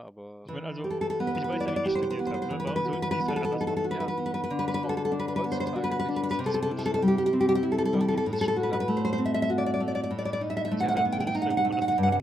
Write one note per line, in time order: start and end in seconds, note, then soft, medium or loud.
0.48 2.46 E3 soft
0.84 1.84 G4 soft
0.90 1.00 A4 soft
1.01 1.09 A4 soft
1.10 1.18 A4 medium
1.20 2.18 B3 soft
1.27 1.34 B4 soft
1.35 1.43 B4 soft
1.44 1.52 B4 soft
1.52 2.52 E4 soft
1.60 1.67 D5 medium
1.68 1.75 D5 soft
1.76 1.84 D5 medium
1.86 2.52 G4 soft
1.95 2.01 C5 soft
2.03 2.09 C5 soft
2.10 2.18 C5 soft
2.19 2.52 B3 soft
2.27 2.33 C5 soft
2.34 2.41 C5 soft
2.42 2.51 C5 soft
2.50 4.45 E3 soft
2.60 2.66 B4 medium
2.67 2.75 B4 medium
2.76 2.85 B4 medium
2.85 3.83 F#4 soft
2.93 3.01 B4 soft
3.02 3.10 B4 medium
3.11 3.19 B4 medium
3.20 4.16 B3 soft
3.28 3.35 A4 medium
3.36 3.43 A4 soft
3.45 3.52 A4 medium
3.52 4.49 D#4 soft
3.61 3.66 A4 soft
3.67 3.75 A4 soft
3.77 3.85 A4 medium
3.84 4.49 F#4 soft
3.91 3.99 B4 medium
4.00 4.07 B4 soft
4.08 4.17 B4 medium
4.17 4.49 B3 soft
4.26 4.33 B4 soft
4.34 4.42 B4 soft
4.44 4.50 B4 medium
4.50 6.34 D3 soft
4.59 4.66 B4 medium
4.68 4.73 B4 medium
4.74 4.81 B4 medium
4.83 5.74 F#4 soft
4.89 4.96 A4 medium
4.97 5.04 A4 medium
5.05 5.12 A4 medium
5.12 6.06 D4 soft
5.19 5.27 B4 medium
5.28 5.35 B4 soft
5.36 5.43 B4 medium
5.44 6.38 B3 soft
5.52 5.59 C5 medium
5.60 5.66 C5 medium
5.67 5.75 C5 medium
5.76 6.38 F#4 soft
5.84 5.90 B4 medium
5.91 5.98 B4 medium
5.99 6.07 B4 medium
6.08 6.39 D4 soft
6.16 6.22 B4 medium
6.23 6.29 B4 medium
6.31 6.38 B4 medium
6.39 8.21 C3 medium
6.46 6.53 A4 medium
6.54 6.61 A4 medium
6.62 6.69 A4 medium
6.71 7.62 E4 soft
6.79 6.84 A4 medium
6.86 6.93 A4 medium
6.94 7.01 A4 medium
7.02 7.92 G3 soft
7.08 7.16 G4 medium
7.18 7.25 G4 medium
7.26 7.33 G4 medium
7.33 8.25 C4 soft
7.41 7.47 G4 medium
7.49 7.54 G4 medium
7.55 7.63 G4 medium
7.63 8.24 E4 soft
7.72 7.77 A4 soft
7.78 7.84 A4 medium
7.85 7.93 A4 medium
7.93 8.24 G3 soft
8.01 8.07 A4 medium
8.08 8.16 A4 medium
8.17 8.25 A4 medium
8.26 10.07 A2 medium
8.33 8.40 A4 medium
8.41 8.47 A4 medium
8.48 8.56 A4 medium
8.56 9.49 F#4 soft
8.63 8.71 B4 medium
8.73 8.79 B4 medium
8.80 8.88 B4 medium
8.88 9.79 A3 soft
8.97 9.04 C5 soft
9.05 9.11 C5 soft
9.13 9.19 C5 medium
9.18 10.10 C4 soft
9.26 9.33 E5 medium
9.34 9.41 E5 medium
9.42 9.49 E5 medium
9.50 10.11 F#4 soft
9.58 9.65 D5 soft
9.66 9.72 D5 medium
9.74 9.80 D5 soft
9.80 10.10 A3 soft
9.88 9.94 D5 soft
9.95 10.02 D5 soft
10.04 10.11 D5 soft
10.11 11.92 A2 soft
10.19 10.24 D5 medium
10.25 10.32 D5 medium
10.33 10.41 D5 medium
10.41 11.33 D#4 soft
10.50 10.56 E5 soft
10.57 10.64 E5 medium
10.65 10.72 E5 medium
10.71 11.63 A3 soft
10.80 10.87 F#5 medium
10.88 10.95 F#5 medium
10.97 11.04 F#5 medium
11.05 11.97 B3 soft
11.12 11.19 G5 medium
11.20 11.26 G5 medium
11.27 11.35 G5 medium
11.35 11.96 D#4 soft
11.42 11.49 F#5 medium
11.50 11.56 F#5 soft
11.57 11.65 F#5 medium
11.65 11.96 A3 soft
11.72 11.80 F#5 soft
11.82 11.87 F#5 medium
11.88 11.96 F#5 medium
11.98 12.20 G2 medium
12.03 12.11 F#5 soft
12.12 12.18 F#5 medium